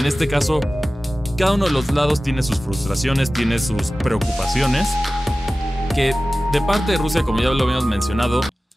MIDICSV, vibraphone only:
0, 0, Header, 1, 2, 480
1, 0, Start_track
1, 0, Key_signature, -4, "minor"
1, 0, Tempo, 422535
1, 947, Time_signature, 4, 2, 24, 8
1, 9647, End_track
2, 0, Start_track
2, 0, Title_t, "Vibraphone"
2, 0, Program_c, 0, 11
2, 0, Note_on_c, 0, 68, 76
2, 427, Note_off_c, 0, 68, 0
2, 472, Note_on_c, 0, 72, 76
2, 662, Note_off_c, 0, 72, 0
2, 705, Note_on_c, 0, 75, 77
2, 898, Note_off_c, 0, 75, 0
2, 4787, Note_on_c, 0, 77, 85
2, 4980, Note_off_c, 0, 77, 0
2, 5027, Note_on_c, 0, 80, 90
2, 5478, Note_off_c, 0, 80, 0
2, 5508, Note_on_c, 0, 80, 92
2, 6184, Note_off_c, 0, 80, 0
2, 6229, Note_on_c, 0, 79, 83
2, 6679, Note_off_c, 0, 79, 0
2, 6707, Note_on_c, 0, 77, 94
2, 6899, Note_off_c, 0, 77, 0
2, 6945, Note_on_c, 0, 82, 89
2, 7397, Note_off_c, 0, 82, 0
2, 7431, Note_on_c, 0, 80, 80
2, 8106, Note_off_c, 0, 80, 0
2, 8144, Note_on_c, 0, 84, 85
2, 8337, Note_off_c, 0, 84, 0
2, 8389, Note_on_c, 0, 87, 80
2, 8580, Note_off_c, 0, 87, 0
2, 8624, Note_on_c, 0, 85, 93
2, 8817, Note_off_c, 0, 85, 0
2, 8864, Note_on_c, 0, 87, 86
2, 9316, Note_off_c, 0, 87, 0
2, 9341, Note_on_c, 0, 87, 97
2, 9647, Note_off_c, 0, 87, 0
2, 9647, End_track
0, 0, End_of_file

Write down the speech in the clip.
en este caso cada uno de los lados tiene sus frustraciones, tiene sus preocupaciones, que de parte de Rusia, como ya lo habíamos mencionado,